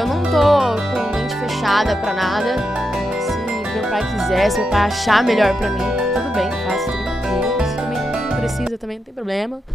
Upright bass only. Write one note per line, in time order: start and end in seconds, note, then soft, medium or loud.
0.06 0.36 F#2 medium
0.41 0.90 G2 medium
1.13 1.61 D2 medium
1.85 2.33 E2 loud
2.57 3.05 B1 loud
3.29 3.77 E2 medium
4.01 4.49 B1 medium
4.72 5.21 E2 medium
5.44 5.92 B1 medium
6.15 6.64 E2 medium
6.87 7.36 B1 medium
7.59 8.07 D2 loud
8.31 8.62 C2 loud